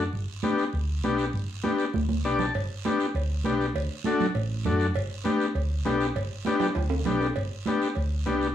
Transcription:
0.13 0.25 G1 medium
0.13 high conga soft
0.13 long guiro medium
0.42 0.65 B3 medium
0.42 0.65 D4 medium
0.42 0.65 G4 medium
0.42 high conga medium
0.42 short guiro medium
0.58 short guiro medium
0.73 1.03 D2 medium
0.73 high conga soft
0.73 long guiro medium
1.03 1.28 B1 medium
1.03 1.25 B3 medium
1.03 1.25 D4 medium
1.03 1.25 G4 medium
1.03 high conga medium
1.03 short guiro medium
1.18 short guiro medium
1.33 1.46 G1 loud
1.33 high conga soft
1.33 long guiro medium
1.63 1.85 B3 medium
1.63 1.85 D4 medium
1.63 1.85 G4 medium
1.63 high conga medium
1.63 short guiro medium
1.79 short guiro medium
1.94 2.25 D2 medium
1.94 high conga medium
1.94 long guiro medium
2.09 high conga medium
2.24 2.49 B1 medium
2.24 2.46 B3 medium
2.24 2.46 D4 medium
2.24 2.46 G4 medium
2.24 2.39 D5 medium
2.24 short guiro medium
2.39 2.53 A5 medium
2.39 low conga medium
2.39 short guiro medium
2.55 2.67 G1 medium
2.55 cowbell loud
2.55 high conga soft
2.55 long guiro medium
2.85 3.06 B3 medium
2.85 3.06 D4 medium
2.85 3.06 G4 medium
2.85 cowbell medium
2.85 high conga medium
2.85 short guiro medium
3.00 short guiro medium
3.14 3.45 D2 medium
3.14 cowbell medium
3.14 high conga soft
3.14 long guiro medium
3.44 3.69 B1 medium
3.44 3.66 B3 medium
3.44 3.66 D4 medium
3.44 3.66 G4 medium
3.44 cowbell medium
3.44 high conga medium
3.44 short guiro medium
3.61 short guiro medium
3.74 3.87 D2 medium
3.74 cowbell loud
3.74 high conga soft
3.74 long guiro medium
4.04 4.26 A3 medium
4.04 4.27 D4 medium
4.04 4.27 F#4 medium
4.04 cowbell medium
4.04 high conga medium
4.04 short guiro medium
4.20 low conga medium
4.20 short guiro medium
4.35 4.67 A1 loud
4.35 cowbell medium
4.35 high conga soft
4.35 long guiro medium
4.64 4.89 F#2 medium
4.64 4.87 A3 medium
4.64 4.87 D4 medium
4.64 4.87 F#4 medium
4.64 cowbell medium
4.64 high conga medium
4.64 low conga medium
4.64 short guiro medium
4.80 short guiro medium
4.94 5.08 G1 loud
4.94 cowbell loud
4.94 high conga soft
4.94 long guiro medium
5.24 5.46 B3 medium
5.24 5.46 D4 medium
5.24 5.47 G4 medium
5.24 cowbell medium
5.24 high conga medium
5.24 short guiro medium
5.40 short guiro medium
5.55 5.85 D2 medium
5.55 cowbell medium
5.55 high conga soft
5.55 long guiro medium
5.85 6.09 B1 medium
5.85 6.07 B3 medium
5.85 6.07 D4 medium
5.85 6.07 G4 medium
5.85 cowbell medium
5.85 high conga medium
5.85 low timbale medium
5.85 short guiro medium
6.01 short guiro medium
6.16 6.28 G1 loud
6.16 cowbell loud
6.16 high conga soft
6.16 long guiro medium
6.45 6.67 B3 medium
6.45 6.67 D4 medium
6.45 6.67 G4 medium
6.45 cowbell medium
6.45 high conga medium
6.45 short guiro medium
6.60 low conga medium
6.60 high timbale medium
6.60 short guiro medium
6.75 7.05 D2 loud
6.75 cowbell medium
6.75 high conga soft
6.75 high timbale medium
6.75 long guiro medium
6.90 low timbale loud
7.05 7.30 B1 loud
7.05 7.27 B3 medium
7.05 7.27 D4 medium
7.05 7.27 G4 medium
7.05 cowbell medium
7.05 high conga medium
7.05 low conga medium
7.05 short guiro medium
7.21 low timbale medium
7.21 short guiro medium
7.35 7.48 G1 medium
7.35 cowbell loud
7.35 high conga soft
7.35 long guiro medium
7.66 7.88 B3 medium
7.66 7.88 D4 medium
7.66 7.88 G4 medium
7.66 cowbell medium
7.66 high conga medium
7.66 short guiro medium
7.82 short guiro medium
7.95 8.26 D2 medium
7.95 cowbell medium
7.95 high conga soft
7.95 long guiro medium
8.26 8.51 C2 medium
8.26 8.47 B3 medium
8.26 8.48 D4 medium
8.26 8.48 G4 medium
8.26 cowbell medium
8.26 high conga medium
8.26 short guiro medium
8.41 short guiro medium

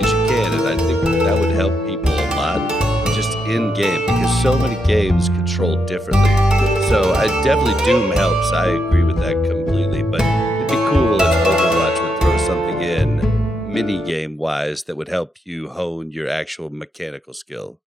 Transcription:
0.01 0.54 A1 medium
0.01 0.51 A3 medium
0.01 0.26 A4 medium
0.28 0.35 A#4 medium
0.37 0.43 A#4 medium
0.44 0.51 A#4 medium
0.52 0.92 E4 soft
0.52 0.93 A4 soft
0.52 0.57 A#4 medium
0.52 0.93 C#5 soft
0.58 0.65 A#4 medium
0.67 0.73 A#4 medium
0.77 0.95 E2 medium
0.77 1.04 A#4 medium
1.02 1.74 E2 medium
1.02 1.52 E3 medium
1.02 1.11 A4 medium
1.13 1.19 A4 soft
1.20 1.26 A4 medium
1.28 1.34 A4 soft
1.36 1.41 A4 soft
1.42 1.49 A4 soft
1.54 1.94 E4 soft
1.54 1.95 A4 soft
1.54 1.95 C#5 soft
2.03 2.57 D2 medium
2.03 2.54 D3 medium
2.03 2.18 G4 medium
2.18 2.31 F4 medium
2.31 2.70 G4 medium
2.55 2.96 D4 soft
2.55 2.96 F4 soft
2.55 2.96 A4 medium
2.69 2.81 A4 medium
2.80 2.98 A1 medium
2.80 3.04 C#5 medium
3.05 3.77 A1 medium
3.05 3.55 A3 medium
3.05 3.83 D5 medium
3.56 3.97 D4 soft
3.56 3.98 F4 soft
3.56 3.98 A4 soft
3.83 4.06 A4 medium
4.08 4.61 A#1 medium
4.08 4.57 A#3 medium
4.08 4.15 G4 medium
4.16 4.22 G4 soft
4.24 4.30 G4 medium
4.31 4.38 G4 soft
4.39 4.45 G4 soft
4.46 4.51 G4 soft
4.52 4.59 G4 medium
4.58 4.99 F4 soft
4.58 4.66 G4 soft
4.58 4.99 A#4 soft
4.58 5.00 D5 soft
4.67 4.75 G4 soft
4.84 5.02 F2 medium
5.09 5.80 F2 medium
5.09 5.59 F3 medium
5.59 6.00 F4 soft
5.59 6.01 A#4 soft
5.59 6.01 D5 soft
6.11 6.65 G1 medium
6.11 6.60 G3 medium
6.11 6.24 G4 medium
6.25 6.38 F4 medium
6.37 6.49 G4 medium
6.51 6.57 A4 medium
6.58 7.02 G4 soft
6.58 6.65 A4 medium
6.58 7.02 A#4 soft
6.58 7.03 D5 medium
6.66 6.72 A4 medium
6.76 6.81 A4 medium
6.82 6.88 A4 medium
6.88 7.06 D2 medium
6.88 6.96 A4 medium
7.03 7.14 A#4 medium
7.12 7.85 D2 medium
7.12 7.62 D3 medium
7.12 7.27 G4 medium
7.28 7.63 A4 medium
7.63 8.05 D4 soft
7.63 8.04 G4 soft
7.63 8.04 A#4 soft
7.63 7.77 A#4 medium
7.79 8.16 C#5 medium
8.14 8.69 A1 medium
8.14 8.64 A3 medium
8.14 9.64 D5 medium
8.65 9.06 E4 soft
8.65 9.06 A4 soft
8.65 9.07 E5 medium
8.91 9.09 E2 medium
9.16 9.53 E2 medium
9.16 9.66 E3 medium
9.66 9.91 G1 medium
9.66 10.08 E4 soft
9.66 10.08 A4 soft
9.66 10.08 C#5 soft
9.93 10.16 A1 medium
10.18 10.36 A1 medium
10.18 10.66 E3 medium
10.18 10.68 A3 medium
10.18 10.66 A4 medium
10.69 11.17 A3 medium
10.69 11.10 E4 soft
10.69 11.10 A4 soft
10.69 11.16 C#5 medium
10.69 11.10 C#5 medium
10.94 11.12 E2 medium
11.19 11.38 E2 medium
11.19 11.69 E3 medium
11.19 11.32 C#4 medium
11.19 11.32 E5 loud
11.31 11.44 D4 medium
11.31 11.44 F5 medium
11.45 11.51 C#4 medium
11.45 11.51 E5 medium
11.51 11.57 D4 medium
11.51 11.58 F5 medium
11.58 11.70 C#4 medium
11.58 11.71 E5 medium
11.70 12.18 A3 medium
11.70 12.11 E4 soft
11.70 12.11 A4 soft
11.70 12.12 C#5 medium
11.70 12.19 C#5 medium
12.21 12.39 D2 loud
12.21 12.71 D3 medium
12.21 12.69 F3 medium
12.21 12.69 A4 medium
12.71 13.12 D4 medium
12.71 13.13 F4 soft
12.71 13.13 A4 medium
12.98 13.16 A1 medium
13.22 13.41 A1 medium
13.22 13.72 A3 medium
13.73 14.10 D4 soft
13.73 14.10 F4 soft
13.73 14.10 A4 medium

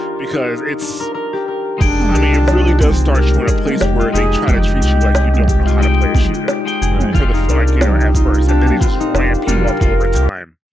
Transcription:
0.00 0.46 F3 medium
0.00 0.48 F3 medium
0.00 0.47 A#3 medium
0.00 0.39 D4 medium
0.00 0.48 F4 medium
0.00 0.48 F4 loud
0.00 0.48 F4 medium
0.00 0.48 G4 medium
0.00 1.33 G4 medium
0.00 0.48 A#4 medium
0.00 1.00 A#4 medium
0.00 0.47 D#5 medium
0.00 0.47 F5 medium
0.00 0.48 G5 medium
0.33 0.87 D#4 medium
0.81 2.53 D4 medium
1.00 1.14 A#4 medium
1.14 1.48 A#4 medium
1.33 1.87 G4 medium
1.48 3.60 A#4 medium
1.78 2.15 F1 loud
1.78 4.09 G#3 medium
1.78 4.10 D#4 medium
1.78 1.86 D#4 loud
1.78 2.20 G#4 loud
1.78 4.11 G5 medium
1.78 kick loud
1.78 crash loud
1.82 2.82 D4 loud
1.82 shaker soft
2.00 mid tom medium
2.00 shaker soft
2.14 3.38 C2 medium
2.14 2.86 G4 loud
2.14 shaker medium
2.18 10.29 F4 medium
2.33 3.99 F4 medium
2.33 shaker soft
2.47 4.14 D#4 medium
2.47 snare loud
2.47 shaker soft
2.56 7.15 G#3 medium
2.67 shaker soft
2.80 3.16 C4 loud
2.80 3.20 G#4 medium
2.80 kick loud
2.80 mid tom medium
2.80 shaker medium
2.85 7.14 D#5 loud
3.00 shaker soft
3.14 3.53 G4 medium
3.14 3.81 A#4 medium
3.14 shaker soft
3.34 shaker soft
3.47 3.86 G#4 loud
3.47 10.29 G5 medium
3.47 kick loud
3.47 shaker medium
3.66 mid tom medium
3.66 shaker soft
3.80 4.03 F1 medium
3.80 4.53 G4 loud
3.80 snare loud
3.80 shaker soft
3.99 5.66 F4 loud
3.99 shaker soft
4.12 4.36 F1 loud
4.12 4.43 G#3 medium
4.12 4.44 D#4 medium
4.12 5.81 D#4 medium
4.12 4.44 G4 loud
4.12 4.49 G#4 loud
4.12 shaker medium
4.34 shaker soft
4.46 4.83 F1 medium
4.46 4.60 G#3 medium
4.46 7.19 G#3 medium
4.46 4.60 D#4 medium
4.46 5.81 G4 loud
4.46 4.61 G4 medium
4.46 kick loud
4.46 mid tom medium
4.46 shaker soft
4.68 shaker soft
4.81 6.05 C2 medium
4.81 5.20 G4 medium
4.81 shaker medium
5.01 shaker soft
5.14 5.54 G#4 medium
5.14 snare loud
5.14 shaker soft
5.34 mid tom medium
5.34 shaker soft
5.48 6.21 G4 loud
5.48 kick loud
5.48 shaker medium
5.66 7.14 F4 loud
5.66 shaker soft
5.79 6.62 G#3 medium
5.79 6.63 D#4 medium
5.79 7.33 D#4 medium
5.79 shaker soft
5.83 6.64 G5 loud
6.01 shaker soft
6.15 6.26 C2 medium
6.15 6.54 G#4 medium
6.15 kick loud
6.15 mid tom medium
6.15 shaker medium
6.34 shaker soft
6.48 6.88 G4 medium
6.48 snare loud
6.48 shaker soft
6.65 7.10 G#3 medium
6.65 7.11 D#4 medium
6.65 7.11 G5 medium
6.65 shaker soft
6.82 7.03 F1 loud
6.82 7.88 G#4 loud
6.82 shaker medium
7.00 mid tom medium
7.00 shaker soft
7.13 7.49 F1 loud
7.13 9.43 G3 medium
7.13 8.15 F4 medium
7.13 9.45 F4 loud
7.13 9.44 F5 medium
7.13 kick loud
7.13 shaker soft
7.34 7.54 D#4 loud
7.34 shaker soft
7.48 8.72 C2 medium
7.48 9.06 D4 medium
7.48 7.82 A#4 medium
7.48 shaker medium
7.57 10.29 F5 loud
7.63 10.29 A#4 medium
7.68 shaker soft
7.80 8.13 D#4 loud
7.80 7.85 F4 loud
7.80 8.48 G4 medium
7.80 snare loud
7.80 mid tom medium
7.80 shaker soft
8.01 shaker soft
8.14 8.45 D#4 loud
8.14 8.81 F4 medium
8.14 kick loud
8.14 shaker medium
8.34 shaker soft
8.46 8.81 D4 loud
8.46 9.48 G4 loud
8.46 shaker soft
8.66 mid tom medium
8.66 shaker soft
8.80 9.45 C4 loud
8.80 9.81 F4 loud
8.80 kick loud
8.80 shaker medium
9.00 9.21 D#4 loud
9.00 shaker soft
9.14 9.36 F1 medium
9.14 10.29 D4 medium
9.14 snare loud
9.14 shaker soft
9.34 shaker soft
9.46 9.69 F1 loud
9.46 9.77 G3 medium
9.46 9.78 D4 medium
9.46 9.78 F4 loud
9.46 10.14 G4 medium
9.46 10.29 A#4 medium
9.46 mid tom medium
9.46 shaker medium
9.68 shaker soft
9.80 10.16 F1 medium
9.80 9.93 G3 medium
9.80 9.94 D4 medium
9.80 10.29 F4 medium
9.80 9.94 F4 loud
9.80 kick loud
9.80 shaker soft
10.01 shaker soft
10.15 10.29 C2 medium
10.15 10.29 G4 loud
10.15 shaker medium

